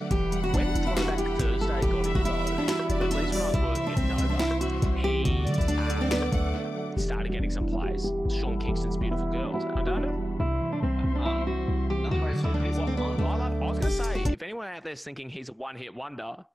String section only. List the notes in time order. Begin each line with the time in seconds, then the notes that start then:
Already playing: F#5
0.11 G3 E5 B5
3.54 C5 C6
5.25 A4 D5 F#5 D6
6.97 G3 E5 F#5 B5
10.40 C5 E5 C6
12.11 A4 D5 F#5 D6